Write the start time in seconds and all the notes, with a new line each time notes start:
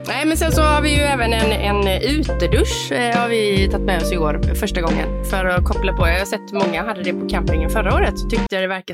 Already playing: C3 C4 D#4 A#4 D5
0.09 closed hi-hat
0.34 C#2
0.48 C3 C4 B4, closed hi-hat
0.52 C2 D#4 C5, kick
0.59 F4
0.95 kick, closed hi-hat
1.21 C2
1.40 D5, snare, closed hi-hat
1.82 closed hi-hat
2.09 A#1
2.25 A#1 C5, closed hi-hat
2.53 kick
2.71 A#4, closed hi-hat
3.12 C5, snare, closed hi-hat
3.51 G3
3.55 G1 D4 F4, kick, closed hi-hat
3.63 A4
3.69 A#4
4.00 D5, closed hi-hat
4.43 kick, closed hi-hat
4.70 G1
4.87 C5, snare, closed hi-hat
5.30 closed hi-hat
5.57 F1, kick
5.72 G1 A#4, closed hi-hat
6.00 kick
6.19 closed hi-hat
6.55 E5
6.60 D5, snare, closed hi-hat
7.00 G3 D4
7.04 F4, closed hi-hat
7.11 G4
7.31 G#1
7.47 G1 C5, kick, closed hi-hat
7.91 kick, closed hi-hat
8.17 F1
8.35 A#4, snare, closed hi-hat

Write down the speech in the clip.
Nej, men sen så har vi ju även en, en utedusch eh, har vi tagit med oss i år första gången för att koppla på. Jag har sett många hade det på campingen förra året så tyckte jag det verkar